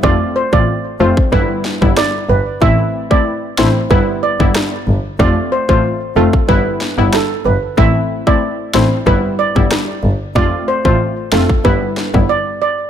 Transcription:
<<
  \new Staff \with { instrumentName = "Steel pan" } { \time 4/4 \key g \mixolydian \tempo 4 = 93 d''16 r16 c''16 d''8 r16 c''8 b'8. r16 d''16 r16 b'16 r16 | e''16 r8 d''16 r8 c''16 r16 b'16 r16 d''16 r4 r16 | d''16 r16 c''16 c''8 r16 a'8 b'8. r16 a'16 r16 b'16 r16 | e''16 r8 d''16 r8 c''16 r16 b'16 r16 d''16 r4 r16 |
d''16 r16 c''16 c''8 r16 a'8 b'8. r16 d''16 r16 d''16 r16 | }
  \new Staff \with { instrumentName = "Synth pluck" } { \time 4/4 \key g \mixolydian <a c' f'>8. <a c' f'>16 r8 <a c' f'>16 r16 <g b e'>8. <g b e'>16 r4 | <a c' e'>8. <a c' e'>16 r8 <a c' e'>16 r16 <g b e'>8. <g b e'>16 r4 | <a c' f'>8. <a c' f'>16 r8 <a c' f'>16 r16 <g b e'>8. <g b e'>16 r4 | <a c' e'>8. <a c' e'>16 r8 <a c' e'>16 r16 <g b e'>8. <g b e'>16 r4 |
<a c' f'>8. <a c' f'>16 r8 <a c' f'>16 r16 <g b e'>8. <g b e'>16 r4 | }
  \new Staff \with { instrumentName = "Double bass" } { \clef bass \time 4/4 \key g \mixolydian f,,8. a,,8. f,,8 g,,8. g,,8. g,,8 | a,,4~ a,,16 r16 a,,16 r16 g,,8. g,,8 r16 g,,16 r16 | f,,8. a,,8. f,,8 g,,8. g,,8. g,,8 | a,,4~ a,,16 r16 a,,16 r16 g,,8. g,,8 r16 g,,16 r16 |
f,,8. a,,8. f,,8 g,,8. g,,16 r4 | }
  \new DrumStaff \with { instrumentName = "Drums" } \drummode { \time 4/4 bd8. bd16 r8. bd16 bd8 sn16 bd16 <ss sn>4 | bd8. bd16 r8 sn8 bd8. bd16 <ss sn>4 | bd8. bd16 r8. bd16 bd8 sn8 <ss sn>4 | bd8. bd16 r8 sn8 bd8. bd16 <ss sn>4 |
bd8. bd16 r8 sn16 bd16 bd8 sn16 bd16 r4 | }
>>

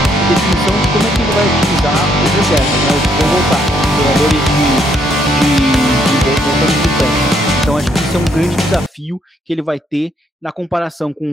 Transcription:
<<
  \new Staff \with { instrumentName = "Distorted electric guitar" } { \clef bass \time 4/4 \key g \major \tempo 4 = 190 <g, d g>4 <g, d g>8 <g, d g>8 <g, d g>4 <g, d g>8 <e, b, e>8 | <e, b, e>4 <e, b, e>8 <g, d g>8 <g, d g>4 <g, d g>8 <g, d g>8 | \key d \mixolydian <g, d g>8 <g, d g>8 <g, d g>8 <g, d g>8 <g, d g>8 <g, d g>8 <g, d g>8 <g, d g>8 | <g, d g>8 <g, d g>8 <g, d g>8 <g, d g>8 <g, d g>8 <g, d g>8 <g, d g>8 <d a d'>8 |
<d a d'>8 <d a d'>8 <d a d'>8 <d a d'>8 <d a d'>8 <d a d'>8 <d a d'>8 <d a d'>8 | <d a d'>8 <d a d'>8 <d a d'>8 <d a d'>8 <d a d'>8 <d a d'>8 <d a d'>8 <d a d'>8 | \key c \major r1 | }
  \new Staff \with { instrumentName = "Picked electric bass" } { \clef bass \time 4/4 \key g \major g,,4 d,4 g,,8 g,,8 d,8 e,,8 | e,,8 e,,8 fis,,8 g,,8 g,,8 g,,8 g,,8 g,,8 | \key d \mixolydian g,,8 g,,8 g,,8 g,,8 g,,8 e,,8 d,8 g,,8 | g,,8 g,,8 g,,8 g,,8 g,,8 e,,8 cis,8 d,8 |
d,8 d,8 d,8 d,8 d,8 c,8 a,8 d,8 | d,8 d,8 d,8 d,8 d,8 c,8 a,8 fis,,8 | \key c \major g,,8 g,,8 c,8 g,,8 g,,8 g,,8 g,,8 g,,8 | }
  \new DrumStaff \with { instrumentName = "Drums" } \drummode { \time 4/4 <cymc bd>4 <cymc sn>8 bd8 <cymc bd>8 bd8 <cymc sn>8 bd8 | cymc4 <cymc sn>8 bd8 sn4 sn8 sn8 | <cymc bd>4 <hho sn>8 bd8 <hho bd>4 <hho sn>8 bd8 | <hho bd>4 <hho sn>8 bd8 <hho bd>4 <hho sn>8 bd8 |
hho4 <hho sn>8 bd8 <hho bd>4 <hho sn>8 bd8 | <hho bd>4 <hho sn>8 bd8 <hho bd>4 <hho sn>8 sn8 | <hho bd>8 hho16 bd16 <hho sn>8 hho8 <hho bd>8 hho8 <hho sn>8 <hho bd>8 | }
>>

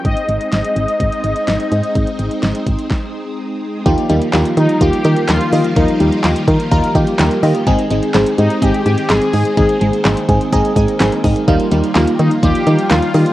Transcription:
<<
  \new Staff \with { instrumentName = "Analog polysynth" } { \time 4/4 \key ees \major \tempo 4 = 126 ees''1~ | ees''2. r4 | r4. ees'8 g'4 f'4 | ees'4 r2. |
r4. ees'8 g'8 g'8 aes'4 | aes'4 r2. | r4. ees'8 g'4 f'4 | }
  \new Staff \with { instrumentName = "Synth arpeggio sound" } { \time 4/4 \key ees \major r1 | r1 | f8 g8 bes8 r8 f'8 g'8 bes'8 ees''8 | f8 g8 bes8 r8 f'8 g'8 bes'8 ees''8 |
ees8 aes8 c'8 r8 ees''8 aes''8 c'''8 ees'''8 | ees8 aes8 c'8 r8 ees''8 aes''8 c'''8 ees'''8 | f8 g8 bes8 r8 f'8 g'8 bes'8 ees''8 | }
  \new Staff \with { instrumentName = "FM electric piano" } { \time 4/4 \key ees \major r1 | r1 | <bes ees' f' g'>8 <bes ees' f' g'>8 <bes ees' f' g'>8 <bes ees' f' g'>8 <bes ees' f' g'>8 <bes ees' f' bes'>8 <bes ees' f' g'>8 <bes ees' f' g'>8 | <bes ees' f' bes'>8 <bes ees' f' g'>8 <bes ees' f' g'>8 <bes ees' f' bes'>8 <bes ees' f' bes'>8 <bes ees' f' g'>8 <bes ees' f' g'>8 <bes ees' f' g'>8 |
<aes c' ees' aes'>8 <aes c' ees' aes'>8 <aes c' ees' aes'>8 <aes c' ees' g'>8 <aes c' ees' aes'>8 <aes c' ees' g'>8 <aes c' ees' aes'>8 <aes c' ees' aes'>8 | <aes c' ees' aes'>8 <aes c' ees' aes'>8 <aes c' ees' aes'>8 <aes c' ees' aes'>8 <aes c' ees' aes'>8 <aes c' ees' aes'>8 <aes c' ees' aes'>8 <aes c' ees' aes'>8 | <g bes ees' f'>8 <g bes ees' g'>8 <g bes ees' f'>8 <g bes ees' f'>8 <g bes ees' f'>8 <g bes ees' f'>8 <g bes ees' f'>8 <g bes ees' g'>8 | }
  \new Staff \with { instrumentName = "String machine" } { \clef bass \time 4/4 \key ees \major << { <aes ees'>1~ | <aes ees'>1 | <ees f g f'>1~ | <ees f g f'>1 |
<ees c'>1~ | <ees c'>1 | <f g f'>1 | } \\ { c'1~ | c'1 | bes1~ | bes1 |
aes1 | bes1~ | bes1 | } >> }
  \new Staff \with { instrumentName = "FM bass" } { \clef bass \time 4/4 \key ees \major aes,,16 r16 aes,,16 r16 aes,,16 r16 aes,,16 r16 aes,,16 r16 aes,,16 r16 aes,,16 r16 aes,16 r16 | aes,,16 r16 aes,,16 r16 aes,,16 r16 aes,,16 r2 r16 | ees,16 r16 ees,16 r16 ees,16 r16 ees16 r16 ees,16 r16 ees16 r16 ees,16 r16 ees16 r16 | ees,16 r16 ees,16 r16 ees,16 r16 ees16 r16 ees,16 r16 ees16 r16 ees,16 r16 ees16 r16 |
aes,,16 r16 aes,,16 r16 aes,,16 r16 aes,16 r16 aes,,16 r16 aes,16 r16 aes,,16 r16 aes,16 r16 | aes,,16 r16 aes,,16 r16 aes,,16 r16 aes,16 r16 aes,,16 r16 aes,16 r16 aes,,16 r16 aes,16 r16 | ees,16 r16 ees,16 r16 ees,16 r16 ees16 r16 ees,16 r16 ees16 r16 ees,16 r16 ees16 r16 | }
  \new DrumStaff \with { instrumentName = "Drums" } \drummode { \time 4/4 <hh bd>16 hh16 hh16 hh16 <hh sn>16 hh16 hh16 hh16 <hh bd>16 hh16 hh16 hh16 <hh sn>16 hh16 hh16 hh16 | <hh bd>16 hh16 hh16 hh16 <hh sn>16 hh16 <hh bd>16 hh16 <bd sn>4 r4 | <hh bd>16 hh16 hh16 hh16 <hc hh sn>16 hh16 hh16 hh16 <hh bd>16 hh16 hh16 hh16 <hc hh sn>16 hh16 hho16 hh16 | <hh bd>16 hh16 hh16 hh16 <hc hh sn>16 hh16 <hh bd>16 hh16 <hh bd>16 hh16 <hh bd>16 hh16 <hc hh sn>16 hh16 hho16 hh16 |
<hh bd>16 hh16 hh16 hh16 <hc hh sn>16 hh16 hh16 hh16 <hh bd>16 hh16 hh16 hh16 <hc hh sn>16 hh16 hho16 hh16 | <hh bd>16 hh16 hh16 hh16 <hc hh sn>16 hh16 <hh bd>16 hh16 <hh bd>16 hh16 <hh bd>16 hh16 <hc hh sn>16 hh16 <hho bd>16 hh16 | <hh bd>16 hh16 hh16 hh16 <hc hh sn>16 hh16 hh16 hh16 <hh bd>16 hh16 hh16 hh16 <hc hh sn>16 hh16 hho16 hh16 | }
>>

